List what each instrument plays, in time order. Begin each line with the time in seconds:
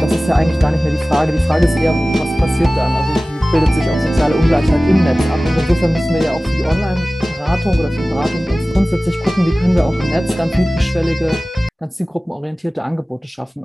Already playing: fingered electric bass D2, tine electric piano F3 A3 C4 E4, horn section F3 D4 C5
0.00 lead electric guitar C5
0.10 snare, ride bell
0.35 fingered electric bass D2, kick
0.50 lead electric guitar C5
0.61 fingered electric bass D2, kick, ride bell
1.02 lead electric guitar C5
1.12 snare, ride bell
1.37 fingered electric bass E2, kick
1.52 lead electric guitar D5, snare
1.61 fingered electric bass A1, tine electric piano G3 B3 C4 E4, horn section G4 A4, kick, ride bell
1.77 lead electric guitar G5
1.86 tine electric piano G3 B3 C4 E4
2.14 snare, ride bell
2.39 fingered electric bass C2, kick
2.64 fingered electric bass C2, lead electric guitar A5, kick, ride bell
3.15 snare, ride bell
3.28 muted fingered electric bass stroke
3.41 fingered electric bass A1, lead electric guitar C6, kick
3.56 lead electric guitar A5
3.66 fingered electric bass A1, tine electric piano G3 B3 C4 E4, lead electric guitar G5, kick, ride bell
3.81 lead electric guitar E5
3.91 tine electric piano G3 B3 C4 E4, lead electric guitar D5
4.06 lead electric guitar C5
4.17 lead electric guitar A4, kick, snare, ride bell
4.31 lead electric guitar G4, snare
4.42 fingered electric bass A1, lead electric guitar E4, kick
4.57 lead electric guitar D#4
4.67 fingered electric bass E1, tine electric piano G#3 B3 D4 E4, horn section D4 E4 G#4, lead electric guitar D4, kick, ride bell
4.82 snare
4.94 fingered electric bass E2, lead electric guitar B3
5.19 fingered electric bass D2, lead electric guitar G#4, snare, ride bell
5.44 fingered electric bass B1, lead electric guitar B4, snare
5.58 snare
5.69 fingered electric bass A1, tine electric piano G3 B3 C4 E4, lead electric guitar C5, kick, closed hi-hat
5.94 tine electric piano G3 B3 C4 E4, lead electric guitar E5
6.20 lead electric guitar C5, snare, closed hi-hat
6.34 snare
6.45 fingered electric bass C2, lead electric guitar C5, kick
6.65 lead electric guitar A#4
6.70 fingered electric bass C2, lead electric guitar B4, kick, closed hi-hat
6.96 lead electric guitar B4
7.21 lead electric guitar C5, snare, closed hi-hat
7.37 muted fingered electric bass stroke
7.46 fingered electric bass A1, lead electric guitar B4, kick
7.72 fingered electric bass A1, tine electric piano G3 B3 C4 E4, kick, closed hi-hat
7.97 tine electric piano G3 B3 C4 E4, lead electric guitar A4
8.22 lead electric guitar C5, snare, closed hi-hat
8.38 snare
8.48 fingered electric bass A1, lead electric guitar A4, kick
8.75 fingered electric bass A1, kick, closed hi-hat
9.25 lead electric guitar G4, snare, closed hi-hat
9.50 fingered electric bass A1, lead electric guitar A4, kick
9.77 fingered electric bass A1, tine electric piano G3 B3 C4 E4, kick, closed hi-hat
10.01 tine electric piano G3 A3 C4 E4, lead electric guitar C5
10.28 snare, closed hi-hat
10.52 fingered electric bass C2, lead electric guitar E5, kick
10.78 fingered electric bass C2, lead electric guitar C5, kick, closed hi-hat
11.03 lead electric guitar C5
11.29 lead electric guitar B4, snare, closed hi-hat
11.45 muted fingered electric bass stroke
11.55 fingered electric bass A1, lead electric guitar C5, kick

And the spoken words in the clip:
Das ist ja eigentlich gar nicht mehr die Frage. Die Frage ist eher, was passiert dann? Also wie bildet sich auch soziale Ungleichheit im Netz ab? Und insofern müssen wir ja auch für die Online-Beratung oder für die Beratung ganz grundsätzlich gucken, wie können wir auch im Netz ganz niedrigschwellige, ganz zielgruppenorientierte Angebote schaffen.